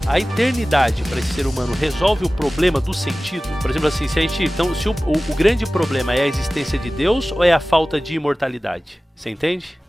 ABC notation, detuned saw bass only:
X:1
M:4/4
L:1/8
Q:1/4=176
K:Gm
V:1 name="Detuned saw bass" clef=bass
G,,3 D,,4- D,, | G,,,4- G,,, F,,,3 | G,,3 z G,,,4 | G,,,4- G,,, F,,,3 |
G,,3 B,,, z G,,, z G,,, | z8 |]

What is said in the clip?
A eternidade para esse ser humano resolve o problema do sentido. Por exemplo, assim, se a gente então se o, o, o grande problema é a existência de Deus ou é a falta de imortalidade, você entende?